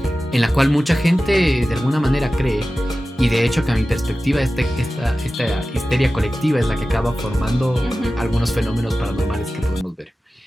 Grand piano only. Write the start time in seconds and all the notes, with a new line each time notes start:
0.04 F#3 D#4 A#4
0.48 F#3 D#4 A#4
0.90 F#3 D#4 A#4
1.18 F3 C#4 G#4
1.62 F3 C#4 G#4
2.04 F3 C#4 G#4
2.33 F#3 C#4 A#4
2.76 F#3 C#4 A#4
3.18 F#3 C#4 A#4
3.47 F3 C#4 A#4
3.91 F3 C#4 A#4
4.33 F3 C#4 A#4
4.61 F#3 D#4 A#4
5.05 F#3 D#4 A#4
5.47 F#3 D#4 A#4
5.75 F3 C#4 G#4
6.19 F3 C#4 G#4
6.61 F3 C#4 G#4
6.90 F#3 C#4 A#4
7.33 F#3 C#4 A#4
7.75 F#3 C#4 A#4
8.04 F3 C#4 A#4
8.48 F3 C#4 A#4
8.90 F3 C#4 A#4
9.18 F#3 D#4 A#4
9.62 F#3 D#4 A#4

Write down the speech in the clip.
en la cual mucha gente de alguna manera cree, y de hecho que a mi perspectiva este, esta, esta histeria colectiva es la que acaba formando Ujú. algunos fenómenos paranormales que podemos ver.